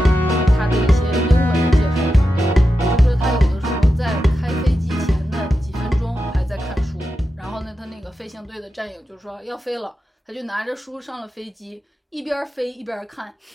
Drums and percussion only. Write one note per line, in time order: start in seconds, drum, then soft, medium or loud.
0.05 kick loud
0.05 cross-stick loud
0.05 closed hi-hat medium
0.29 closed hi-hat medium
0.47 kick loud
0.47 closed hi-hat medium
0.72 closed hi-hat medium
0.89 kick loud
0.89 cross-stick loud
0.89 closed hi-hat medium
1.13 closed hi-hat loud
1.31 kick loud
1.31 closed hi-hat medium
1.54 closed hi-hat medium
1.73 kick loud
1.73 cross-stick loud
1.73 closed hi-hat medium
1.96 closed hi-hat medium
2.14 kick loud
2.14 closed hi-hat medium
2.39 closed hi-hat medium
2.56 kick loud
2.56 cross-stick loud
2.56 closed hi-hat medium
2.81 closed hi-hat medium
2.99 kick loud
2.99 closed hi-hat medium
3.23 closed hi-hat loud
3.41 kick loud
3.41 cross-stick medium
3.41 closed hi-hat medium
3.64 closed hi-hat medium
3.83 kick loud
3.83 closed hi-hat medium
4.08 closed hi-hat medium
4.24 kick loud
4.24 cross-stick loud
4.24 closed hi-hat medium
4.49 closed hi-hat loud
4.66 kick loud
4.66 closed hi-hat medium
4.91 closed hi-hat medium
5.09 kick medium
5.09 cross-stick medium
5.09 closed hi-hat medium
5.32 closed hi-hat loud
5.51 kick loud
5.51 closed hi-hat medium
5.75 closed hi-hat medium
5.92 kick loud
5.92 cross-stick loud
5.92 closed hi-hat medium
6.17 open hi-hat medium
6.35 kick loud
6.35 closed hi-hat medium
6.59 closed hi-hat loud
6.77 kick loud
6.77 cross-stick loud
6.77 closed hi-hat medium
7.01 closed hi-hat medium
7.19 kick loud
7.19 closed hi-hat medium
7.43 closed hi-hat medium
7.61 kick loud
7.61 cross-stick loud
7.61 closed hi-hat medium
7.85 closed hi-hat medium
8.03 kick loud
8.03 closed hi-hat medium
8.27 closed hi-hat medium
8.45 kick loud
8.45 cross-stick loud
8.45 closed hi-hat medium
8.69 closed hi-hat medium
8.87 kick loud
8.87 closed hi-hat medium
9.11 closed hi-hat medium
9.29 kick loud
9.29 cross-stick loud
9.29 closed hi-hat medium
9.53 closed hi-hat loud